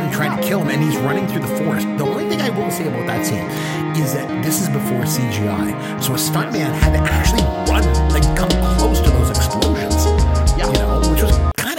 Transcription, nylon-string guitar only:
0, 0, Header, 1, 2, 480
1, 0, Start_track
1, 0, Tempo, 560748
1, 80, Time_signature, 4, 2, 24, 8
1, 9857, End_track
2, 0, Start_track
2, 0, Title_t, "Nylon-string guitar"
2, 0, Program_c, 0, 24
2, 76, Note_on_c, 0, 48, 67
2, 307, Note_off_c, 0, 48, 0
2, 320, Note_on_c, 0, 72, 61
2, 441, Note_off_c, 0, 72, 0
2, 456, Note_on_c, 0, 51, 59
2, 550, Note_off_c, 0, 51, 0
2, 559, Note_on_c, 0, 63, 71
2, 789, Note_off_c, 0, 63, 0
2, 801, Note_on_c, 0, 68, 80
2, 926, Note_off_c, 0, 68, 0
2, 936, Note_on_c, 0, 68, 65
2, 1030, Note_off_c, 0, 68, 0
2, 1040, Note_on_c, 0, 48, 70
2, 1269, Note_off_c, 0, 48, 0
2, 1280, Note_on_c, 0, 72, 60
2, 1401, Note_off_c, 0, 72, 0
2, 1412, Note_on_c, 0, 51, 62
2, 1508, Note_off_c, 0, 51, 0
2, 1517, Note_on_c, 0, 63, 70
2, 1748, Note_off_c, 0, 63, 0
2, 1756, Note_on_c, 0, 68, 86
2, 1876, Note_off_c, 0, 68, 0
2, 1886, Note_on_c, 0, 68, 65
2, 1985, Note_off_c, 0, 68, 0
2, 1994, Note_on_c, 0, 48, 66
2, 2226, Note_off_c, 0, 48, 0
2, 2233, Note_on_c, 0, 65, 66
2, 2358, Note_off_c, 0, 65, 0
2, 2365, Note_on_c, 0, 51, 61
2, 2464, Note_off_c, 0, 51, 0
2, 2470, Note_on_c, 0, 60, 73
2, 2704, Note_off_c, 0, 60, 0
2, 2707, Note_on_c, 0, 63, 84
2, 2837, Note_off_c, 0, 63, 0
2, 2847, Note_on_c, 0, 63, 62
2, 2946, Note_off_c, 0, 63, 0
2, 2954, Note_on_c, 0, 48, 67
2, 3186, Note_off_c, 0, 48, 0
2, 3200, Note_on_c, 0, 65, 68
2, 3321, Note_off_c, 0, 65, 0
2, 3330, Note_on_c, 0, 51, 68
2, 3427, Note_off_c, 0, 51, 0
2, 3436, Note_on_c, 0, 60, 70
2, 3667, Note_off_c, 0, 60, 0
2, 3671, Note_on_c, 0, 63, 84
2, 3796, Note_off_c, 0, 63, 0
2, 3807, Note_on_c, 0, 63, 65
2, 3905, Note_off_c, 0, 63, 0
2, 3916, Note_on_c, 0, 48, 70
2, 4147, Note_off_c, 0, 48, 0
2, 4156, Note_on_c, 0, 65, 64
2, 4279, Note_off_c, 0, 65, 0
2, 4289, Note_on_c, 0, 51, 67
2, 4386, Note_off_c, 0, 51, 0
2, 4394, Note_on_c, 0, 60, 73
2, 4626, Note_off_c, 0, 60, 0
2, 4637, Note_on_c, 0, 63, 87
2, 4766, Note_off_c, 0, 63, 0
2, 4776, Note_on_c, 0, 63, 64
2, 4870, Note_off_c, 0, 63, 0
2, 4879, Note_on_c, 0, 48, 66
2, 5000, Note_off_c, 0, 48, 0
2, 5117, Note_on_c, 0, 48, 68
2, 5239, Note_off_c, 0, 48, 0
2, 5252, Note_on_c, 0, 63, 87
2, 5348, Note_off_c, 0, 63, 0
2, 5357, Note_on_c, 0, 51, 72
2, 5479, Note_off_c, 0, 51, 0
2, 5598, Note_on_c, 0, 63, 94
2, 5720, Note_off_c, 0, 63, 0
2, 5731, Note_on_c, 0, 51, 82
2, 5826, Note_off_c, 0, 51, 0
2, 5836, Note_on_c, 0, 51, 96
2, 6067, Note_off_c, 0, 51, 0
2, 6076, Note_on_c, 0, 51, 73
2, 6199, Note_off_c, 0, 51, 0
2, 6215, Note_on_c, 0, 54, 74
2, 6274, Note_off_c, 0, 54, 0
2, 6317, Note_on_c, 0, 54, 86
2, 6548, Note_off_c, 0, 54, 0
2, 6556, Note_on_c, 0, 63, 101
2, 6679, Note_off_c, 0, 63, 0
2, 6691, Note_on_c, 0, 65, 68
2, 6788, Note_off_c, 0, 65, 0
2, 6798, Note_on_c, 0, 51, 91
2, 7028, Note_off_c, 0, 51, 0
2, 7041, Note_on_c, 0, 51, 69
2, 7161, Note_off_c, 0, 51, 0
2, 7177, Note_on_c, 0, 54, 79
2, 7236, Note_off_c, 0, 54, 0
2, 7278, Note_on_c, 0, 54, 84
2, 7508, Note_off_c, 0, 54, 0
2, 7517, Note_on_c, 0, 63, 100
2, 7639, Note_off_c, 0, 63, 0
2, 7653, Note_on_c, 0, 65, 79
2, 7749, Note_off_c, 0, 65, 0
2, 7753, Note_on_c, 0, 48, 101
2, 7986, Note_off_c, 0, 48, 0
2, 7998, Note_on_c, 0, 48, 75
2, 8120, Note_off_c, 0, 48, 0
2, 8133, Note_on_c, 0, 56, 74
2, 8194, Note_off_c, 0, 56, 0
2, 8236, Note_on_c, 0, 56, 81
2, 8467, Note_off_c, 0, 56, 0
2, 8474, Note_on_c, 0, 63, 101
2, 8598, Note_off_c, 0, 63, 0
2, 8610, Note_on_c, 0, 68, 74
2, 8707, Note_off_c, 0, 68, 0
2, 8715, Note_on_c, 0, 48, 95
2, 8943, Note_off_c, 0, 48, 0
2, 8954, Note_on_c, 0, 48, 82
2, 9078, Note_off_c, 0, 48, 0
2, 9090, Note_on_c, 0, 56, 77
2, 9152, Note_off_c, 0, 56, 0
2, 9197, Note_on_c, 0, 56, 81
2, 9428, Note_off_c, 0, 56, 0
2, 9434, Note_on_c, 0, 63, 105
2, 9558, Note_off_c, 0, 63, 0
2, 9573, Note_on_c, 0, 68, 81
2, 9669, Note_off_c, 0, 68, 0
2, 9676, Note_on_c, 0, 48, 103
2, 9857, Note_off_c, 0, 48, 0
2, 9857, End_track
0, 0, End_of_file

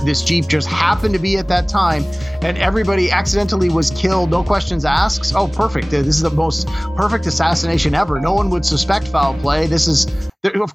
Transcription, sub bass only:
0, 0, Header, 1, 2, 480
1, 0, Start_track
1, 0, Tempo, 425532
1, 1768, Time_signature, 4, 2, 24, 8
1, 11614, End_track
2, 0, Start_track
2, 0, Title_t, "Sub bass"
2, 0, Program_c, 0, 38
2, 0, Note_on_c, 0, 39, 101
2, 312, Note_off_c, 0, 39, 0
2, 326, Note_on_c, 0, 41, 93
2, 1272, Note_off_c, 0, 41, 0
2, 1527, Note_on_c, 0, 32, 97
2, 1753, Note_off_c, 0, 32, 0
2, 1766, Note_on_c, 0, 37, 98
2, 3192, Note_off_c, 0, 37, 0
2, 3208, Note_on_c, 0, 39, 97
2, 4153, Note_off_c, 0, 39, 0
2, 4166, Note_on_c, 0, 37, 95
2, 5112, Note_off_c, 0, 37, 0
2, 5127, Note_on_c, 0, 37, 102
2, 5592, Note_off_c, 0, 37, 0
2, 5608, Note_on_c, 0, 36, 98
2, 7033, Note_off_c, 0, 36, 0
2, 7050, Note_on_c, 0, 37, 98
2, 7994, Note_off_c, 0, 37, 0
2, 8008, Note_on_c, 0, 39, 97
2, 8953, Note_off_c, 0, 39, 0
2, 9207, Note_on_c, 0, 31, 100
2, 9433, Note_off_c, 0, 31, 0
2, 9448, Note_on_c, 0, 36, 99
2, 10873, Note_off_c, 0, 36, 0
2, 10887, Note_on_c, 0, 37, 104
2, 11614, Note_off_c, 0, 37, 0
2, 11614, End_track
0, 0, End_of_file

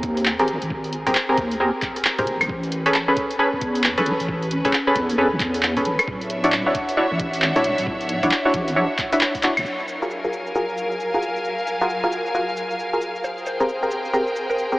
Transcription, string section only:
0, 0, Header, 1, 2, 480
1, 0, Start_track
1, 0, Tempo, 447761
1, 755, Time_signature, 4, 2, 24, 8
1, 15844, End_track
2, 0, Start_track
2, 0, Title_t, "String section"
2, 0, Program_c, 0, 48
2, 0, Note_on_c, 0, 60, 75
2, 0, Note_on_c, 0, 68, 71
2, 0, Note_on_c, 0, 70, 73
2, 2675, Note_off_c, 0, 60, 0
2, 2675, Note_off_c, 0, 70, 0
2, 2675, Note_on_c, 0, 61, 84
2, 2676, Note_off_c, 0, 68, 0
2, 2762, Note_on_c, 0, 71, 81
2, 6514, Note_off_c, 0, 61, 0
2, 6515, Note_on_c, 0, 62, 69
2, 6652, Note_on_c, 0, 73, 78
2, 6688, Note_on_c, 0, 76, 84
2, 6910, Note_on_c, 0, 78, 71
2, 7467, Note_off_c, 0, 71, 0
2, 10354, Note_off_c, 0, 76, 0
2, 10354, Note_on_c, 0, 54, 70
2, 10355, Note_off_c, 0, 62, 0
2, 10356, Note_off_c, 0, 78, 0
2, 10569, Note_on_c, 0, 70, 81
2, 10729, Note_on_c, 0, 80, 74
2, 10836, Note_on_c, 0, 77, 80
2, 11247, Note_off_c, 0, 73, 0
2, 14193, Note_off_c, 0, 80, 0
2, 14194, Note_off_c, 0, 54, 0
2, 14194, Note_on_c, 0, 68, 72
2, 14255, Note_on_c, 0, 72, 68
2, 14355, Note_on_c, 0, 79, 72
2, 14670, Note_on_c, 0, 82, 65
2, 15391, Note_off_c, 0, 70, 0
2, 15753, Note_off_c, 0, 77, 0
2, 15844, Note_off_c, 0, 68, 0
2, 15844, Note_off_c, 0, 72, 0
2, 15844, Note_off_c, 0, 79, 0
2, 15844, Note_off_c, 0, 82, 0
2, 15844, End_track
0, 0, End_of_file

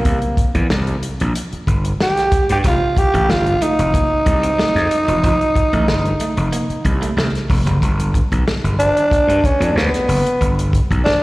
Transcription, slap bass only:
0, 0, Header, 1, 3, 480
1, 0, Start_track
1, 0, Tempo, 647249
1, 40, Time_signature, 4, 2, 24, 8
1, 8324, End_track
2, 0, Start_track
2, 0, Title_t, "Slap bass"
2, 0, Program_c, 0, 36
2, 39, Note_on_c, 0, 36, 106
2, 135, Note_off_c, 0, 36, 0
2, 405, Note_on_c, 0, 40, 84
2, 490, Note_off_c, 0, 40, 0
2, 526, Note_on_c, 0, 36, 100
2, 704, Note_off_c, 0, 36, 0
2, 897, Note_on_c, 0, 34, 89
2, 978, Note_off_c, 0, 34, 0
2, 1240, Note_on_c, 0, 31, 90
2, 1420, Note_off_c, 0, 31, 0
2, 1852, Note_on_c, 0, 43, 83
2, 1935, Note_off_c, 0, 43, 0
2, 1961, Note_on_c, 0, 29, 104
2, 2056, Note_off_c, 0, 29, 0
2, 2328, Note_on_c, 0, 33, 83
2, 2441, Note_on_c, 0, 31, 96
2, 2452, Note_off_c, 0, 33, 0
2, 2621, Note_off_c, 0, 31, 0
2, 2809, Note_on_c, 0, 29, 90
2, 2893, Note_off_c, 0, 29, 0
2, 3158, Note_on_c, 0, 36, 98
2, 3338, Note_off_c, 0, 36, 0
2, 3524, Note_on_c, 0, 41, 102
2, 3610, Note_off_c, 0, 41, 0
2, 3765, Note_on_c, 0, 28, 84
2, 3851, Note_off_c, 0, 28, 0
2, 3883, Note_on_c, 0, 29, 110
2, 3977, Note_off_c, 0, 29, 0
2, 4248, Note_on_c, 0, 33, 85
2, 4362, Note_on_c, 0, 31, 100
2, 4374, Note_off_c, 0, 33, 0
2, 4541, Note_off_c, 0, 31, 0
2, 4724, Note_on_c, 0, 29, 102
2, 4810, Note_off_c, 0, 29, 0
2, 5079, Note_on_c, 0, 36, 104
2, 5258, Note_off_c, 0, 36, 0
2, 5314, Note_on_c, 0, 36, 91
2, 5411, Note_off_c, 0, 36, 0
2, 5559, Note_on_c, 0, 29, 95
2, 5654, Note_off_c, 0, 29, 0
2, 5679, Note_on_c, 0, 30, 80
2, 5766, Note_off_c, 0, 30, 0
2, 5800, Note_on_c, 0, 31, 99
2, 6074, Note_off_c, 0, 31, 0
2, 6168, Note_on_c, 0, 35, 73
2, 6251, Note_off_c, 0, 35, 0
2, 6406, Note_on_c, 0, 31, 84
2, 6585, Note_off_c, 0, 31, 0
2, 6879, Note_on_c, 0, 43, 75
2, 6966, Note_off_c, 0, 43, 0
2, 7122, Note_on_c, 0, 41, 88
2, 7207, Note_off_c, 0, 41, 0
2, 7234, Note_on_c, 0, 38, 82
2, 7330, Note_off_c, 0, 38, 0
2, 7478, Note_on_c, 0, 30, 87
2, 7573, Note_off_c, 0, 30, 0
2, 7718, Note_on_c, 0, 31, 105
2, 7993, Note_off_c, 0, 31, 0
2, 8088, Note_on_c, 0, 35, 76
2, 8171, Note_off_c, 0, 35, 0
2, 8324, End_track
3, 0, Start_track
3, 0, Title_t, "Muted slap bass strokes"
3, 1134, Note_on_c, 9, 29, 43
3, 1208, Note_off_c, 9, 29, 0
3, 1720, Note_on_c, 9, 29, 45
3, 1794, Note_off_c, 9, 29, 0
3, 3050, Note_on_c, 9, 29, 47
3, 3124, Note_off_c, 9, 29, 0
3, 4967, Note_on_c, 9, 29, 52
3, 5041, Note_off_c, 9, 29, 0
3, 6758, Note_on_c, 9, 29, 43
3, 6832, Note_off_c, 9, 29, 0
3, 8199, Note_on_c, 9, 29, 52
3, 8273, Note_off_c, 9, 29, 0
3, 8324, End_track
0, 0, End_of_file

